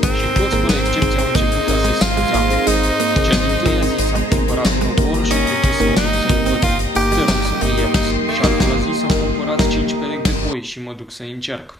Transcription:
<<
  \new Staff \with { instrumentName = "String machine" } { \time 4/4 \key ees \mixolydian \tempo 4 = 91 << { bes''1~ | bes''1~ | bes''2.~ bes''8 c'''8~ | c'''1 | } \\ { <aes' c''>1~ | <aes' c''>2.~ <aes' c''>8 <g' ees''>8~ | <g' ees''>1~ | <g' ees''>1 | } >> }
  \new Staff \with { instrumentName = "FM electric piano" } { \time 4/4 \key ees \mixolydian <c' ees' aes' bes'>8 r16 <c' ees' aes' bes'>8 r16 <c' ees' aes' c''>8. r16 <c' ees' aes' bes'>4 r16 <c' ees' aes' c''>16 | <c' ees' aes' c''>8 r16 <c' ees' aes' bes'>8 r16 <c' ees' aes' bes'>8. r16 <c' ees' aes' bes'>4 <bes ees' g' bes'>8~ | <bes ees' g' bes'>8 r16 <bes ees' g' bes'>8 r16 <bes ees' g' bes'>8. r16 <bes ees' g' bes'>4 r16 <bes ees' g' bes'>16 | <bes ees' g' bes'>8 r16 <bes ees' g' bes'>16 <bes ees' g' bes'>8 r16 <bes ees' g' bes'>8 r16 <bes ees' g' bes' bes''>8 r4 | }
  \new Staff \with { instrumentName = "FM electric piano" } { \clef bass \time 4/4 \key ees \mixolydian aes,4. r2 r8 | aes,4. r2 g,8~ | g,4 r2 r8 g,8 | r1 | }
  \new Staff \with { instrumentName = "Tenor saxophone" } { \time 4/4 \key ees \mixolydian c'4 c'4 ees'4 f'4 | ees'2. r4 | des'4 ees'4 f'8 g'4 ees'8 | ees'8 bes4 r2 r8 | }
  \new Staff \with { instrumentName = "Clean electric guitar" } { \time 4/4 \key ees \mixolydian aes16 r8 bes16 r8 c'16 c'16 bes16 r8 aes16 r16 aes16 bes16 r16 | aes16 r16 bes16 r8. c'16 c'16 r16 aes16 bes16 r8 aes16 bes16 r16 | ees'16 r8 bes16 r8 c'16 c'16 bes16 r8 g16 r16 g16 bes16 r16 | r1 | }
  \new Staff \with { instrumentName = "Analog synth bass" } { \clef bass \time 4/4 \key ees \mixolydian aes,,8 r16 aes,,16 aes,,8 aes,,8 aes,,8 aes,,8 aes,,8 aes,,8 | aes,,8 r16 aes,,16 aes,,8 aes,,8 aes,,8 aes,,8 aes,,8 g,,8~ | g,,8 r16 g,,16 g,,8 g,,8 g,,8 g,,8 g,,8 g,,8 | g,,8 r16 g,,16 g,,8 r16 g,,8 r16 g,,8 r8 g,,8 | }
  \new DrumStaff \with { instrumentName = "Drums" } \drummode { \time 4/4 <hh bd>16 hh16 <hh bd>16 hh16 <sn tamb>16 hh16 <hh bd>16 hh16 <hh bd>16 hh16 hh16 hh16 <sn tamb>16 hh16 hh16 hh16 | hh16 hh16 hh16 <hh bd>16 <sn tamb>16 hh16 <hh bd>16 hh16 hh16 hh16 <hh bd>16 hh16 <sn tamb>16 hh16 <hh bd>16 hh16 | hh16 hh16 <hh bd>16 hh16 <sn tamb>16 hh16 <hh bd>16 hh16 <hh bd>16 hh16 hh16 hh16 <sn tamb>16 hh16 hh16 hh16 | <cymc bd sn>8. <bd sn>16 <bd sn>8. <bd sn>16 r8 <bd sn>8 r8 <cymc bd sn>8 | }
>>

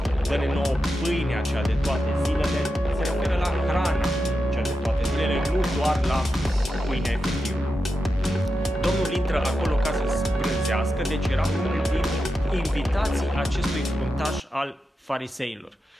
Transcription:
<<
  \new Staff \with { instrumentName = "Brass ensemble" } { \time 4/4 \key fis \minor \tempo 4 = 150 r2. r8. <gis eis' cis''>16~ | <gis eis' cis''>2.~ <gis eis' cis''>8. <gis eis' cis''>16~ | <gis eis' cis''>2.~ <gis eis' cis''>8. <gis eis' cis''>16~ | <gis eis' cis''>2~ <gis eis' cis''>8. <gis eis' cis''>8 r8. |
r2. r8. <a fis' cis''>16~ | <a fis' cis''>2.~ <a fis' cis''>8. <a fis' cis''>16~ | <a fis' cis''>2.~ <a fis' cis''>8. <a fis' cis''>16~ | <a fis' cis''>2~ <a fis' cis''>8. <a fis' cis''>8 r8. |
r2. r8. <gis cis''>16 | }
  \new Staff \with { instrumentName = "Analog synth pad" } { \clef bass \time 4/4 \key fis \minor << { cis'1~ | cis'1~ | cis'1~ | cis'1 |
cis'1~ | cis'1~ | cis'1~ | cis'1~ |
cis'1 | } \\ { <eis gis>1~ | <eis gis>1~ | <eis gis>1~ | <eis gis>1 |
<fis a>1~ | <fis a>1~ | <fis a>1~ | <fis a>1 |
<eis gis>1 | } >> }
  \new Staff \with { instrumentName = "Detuned saw bass" } { \clef bass \time 4/4 \key fis \minor r4 r16 cis,4 b,,4 cis,16 cis,8 | cis,4 d,4. r4. | r4 r16 cis,4 b,,4 cis,16 cis,8 | cis,4 cis,16 r4 cis,4 cis,8. |
r4 r16 fis,,4 cis,4 fis,,16 fis,,8 | fis,4 gis,,4. r4. | r4 r16 fis,,4 cis,4 fis,,16 fis,,8 | fis,4 r4. fis,,8 r4 |
r4 r16 cis,4 b,,4 cis,16 cis,8 | }
  \new Staff \with { instrumentName = "Wobble bass" } { \clef bass \time 4/4 \key fis \minor cis,8 cis,8. r2 r8. | r2. cis,16 gis,,8. | cis,8 cis,8. r2 r8. | r4 r16 gis,,4 r4. r16 |
fis,,8 fis,,8. r2 r8. | r2. fis,,16 cis,8. | fis,,8 fis,,8. r2 r8. | r4 cis,4. r8 fis,,4 |
cis,8 cis,8. r2 r8. | }
  \new DrumStaff \with { instrumentName = "Drums" } \drummode { \time 4/4 bd8 hh16 ss16 r8 <hh bd>16 ss16 sn8 hh8 r8 hho8 | bd8 <hh sn>16 ss16 r8 <hh bd>16 ss16 sn8 <hh ss>16 bd16 r8 <hho ss>8 | bd8 hh16 ss16 r8 <hh bd>16 ss16 sn8 hh8 r8 <hho ss>8 | bd8 <hh sn>16 ss16 r8 <hh bd>16 ss16 sn8 <hh sn>16 bd16 sn16 sn16 <hho bd>16 sn16 |
<cymc bd>8 hh16 ss16 r8 <hh bd>16 ss16 sn8 hh8 r8 <hho ss>8 | bd8 <hh sn>16 ss16 r8 <hh bd>16 ss16 sn8 <hh ss>16 bd16 r8 hho8 | bd8 hh16 ss16 r8 <hh bd>16 ss16 sn8 hh8 r8 <hho ss>8 | bd8 <hh sn>16 ss16 r8 <hh bd>16 ss16 sn8 <hh ss>16 bd16 r8 <hho bd>8 |
bd8 hh16 ss16 r8 <hh bd>16 ss16 sn8 hh8 r8 hho8 | }
>>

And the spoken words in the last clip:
dă-ne nouă pâinea cea de toate zilele, se referă la hrana cea de toate zilele, nu doar la pâinea efectivă. Domnul intră acolo ca să sprânzească, deci era unul din invitații acestui fruntaș al fariseilor.